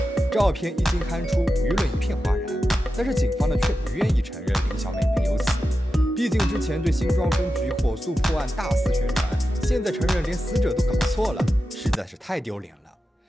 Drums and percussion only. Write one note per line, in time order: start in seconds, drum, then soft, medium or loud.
0.17 cross-stick medium
0.17 open hi-hat loud
0.32 cross-stick medium
0.40 kick loud
0.40 closed hi-hat medium
0.63 open hi-hat loud
0.78 closed hi-hat medium
0.86 kick loud
0.86 clap loud
0.86 closed hi-hat medium
1.01 cross-stick medium
1.09 open hi-hat loud
1.33 kick loud
1.33 closed hi-hat medium
1.48 cross-stick medium
1.48 closed hi-hat soft
1.56 open hi-hat loud
1.71 cross-stick medium
1.79 kick loud
1.79 clap loud
1.79 closed hi-hat medium
2.02 open hi-hat loud
2.25 kick loud
2.25 closed hi-hat medium
2.48 open hi-hat loud
2.63 closed hi-hat medium
2.71 kick loud
2.71 clap loud
2.71 closed hi-hat medium
2.86 cross-stick medium
2.94 open hi-hat loud
3.17 kick loud
3.17 closed hi-hat medium
3.32 closed hi-hat soft
3.40 open hi-hat loud
3.63 kick loud
3.63 clap loud
3.63 closed hi-hat medium
3.87 cross-stick medium
3.87 open hi-hat loud
4.01 cross-stick medium
4.10 kick loud
4.10 closed hi-hat medium
4.33 open hi-hat loud
4.48 closed hi-hat medium
4.56 kick loud
4.56 clap loud
4.56 closed hi-hat medium
4.71 cross-stick medium
4.79 open hi-hat loud
5.02 kick loud
5.02 closed hi-hat medium
5.17 cross-stick medium
5.17 closed hi-hat soft
5.25 open hi-hat loud
5.40 cross-stick medium
5.48 kick loud
5.48 clap loud
5.48 closed hi-hat medium
5.71 open hi-hat loud
5.94 kick loud
5.94 closed hi-hat medium
6.17 open hi-hat loud
6.32 closed hi-hat medium
6.40 kick loud
6.40 clap loud
6.40 closed hi-hat medium
6.55 cross-stick medium
6.63 open hi-hat loud
6.86 kick loud
6.86 closed hi-hat medium
7.01 closed hi-hat soft
7.10 open hi-hat loud
7.33 kick loud
7.33 clap loud
7.33 closed hi-hat medium
7.56 cross-stick medium
7.56 open hi-hat loud
7.71 cross-stick medium
7.79 kick loud
7.79 closed hi-hat medium
7.79 cabasa soft
8.02 open hi-hat loud
8.02 cabasa medium
8.17 closed hi-hat medium
8.17 cabasa soft
8.25 kick loud
8.25 clap loud
8.25 closed hi-hat medium
8.25 cabasa soft
8.40 cross-stick medium
8.40 cabasa soft
8.48 open hi-hat medium
8.48 cabasa medium
8.63 cabasa soft
8.71 kick loud
8.71 closed hi-hat medium
8.71 cabasa soft
8.86 cross-stick medium
8.86 closed hi-hat soft
8.94 open hi-hat loud
8.94 cabasa medium
9.09 cross-stick medium
9.09 cabasa soft
9.17 kick loud
9.17 clap loud
9.17 closed hi-hat medium
9.17 cabasa soft
9.32 cabasa soft
9.40 open hi-hat loud
9.40 cabasa medium
9.55 cabasa soft
9.63 kick loud
9.63 closed hi-hat medium
9.63 cabasa soft
9.86 open hi-hat loud
9.86 cabasa medium
10.01 closed hi-hat medium
10.01 cabasa soft
10.09 kick loud
10.09 clap loud
10.09 closed hi-hat medium
10.09 cabasa soft
10.24 cross-stick medium
10.24 cabasa soft
10.33 open hi-hat loud
10.33 cabasa medium
10.48 cabasa soft
10.56 kick loud
10.56 closed hi-hat medium
10.56 cabasa soft
10.71 closed hi-hat soft
10.79 open hi-hat loud
10.79 cabasa medium
10.94 cabasa soft
11.02 kick loud
11.02 clap loud
11.02 closed hi-hat medium
11.02 cabasa soft
11.17 cabasa soft
11.25 cross-stick medium
11.25 open hi-hat loud
11.25 cabasa medium
11.40 cross-stick medium
11.40 cabasa soft
11.48 kick loud
11.48 closed hi-hat medium
11.48 cabasa soft
11.71 open hi-hat loud
11.71 cabasa medium
11.86 closed hi-hat medium
11.86 cabasa soft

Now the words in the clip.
照片一经刊出，舆论一片哗然，但是警方呢却不愿意承认林小美没有死，毕竟之前对新庄分局火速破案大肆宣传，现在承认连死者都搞错了，实在是太丢脸了。